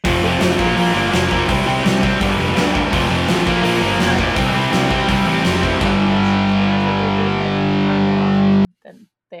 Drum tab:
HH |o-o-o-o-|o-o-o-o-|o-o-o-o-|o-o-o-o-|
SD |--o---o-|--o---o-|--o---o-|--o---o-|
BD |o--o---o|o--oo--o|o--o---o|o--oo--o|

HH |--------|--------|
SD |--------|--------|
BD |o-------|--------|